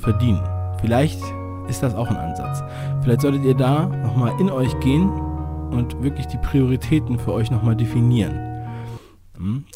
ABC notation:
X:1
M:12/8
L:1/8
Q:3/8=55
K:F#
V:1 name="Harp"
[dd']3 [cc']2 [ff'] [dd']2 [cc']3 [Bb] | [Aa]12 |]
V:2 name="Harp"
[F,,C] F, C A, F A, C, F, C A, F A, | D,, F, D A, F A, A,, F, D A, F A, |]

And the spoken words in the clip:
verdienen. Vielleicht ist das auch ein Ansatz. Vielleicht solltet ihr da nochmal in euch gehen und wirklich die Prioritäten für euch nochmal definieren. Hm?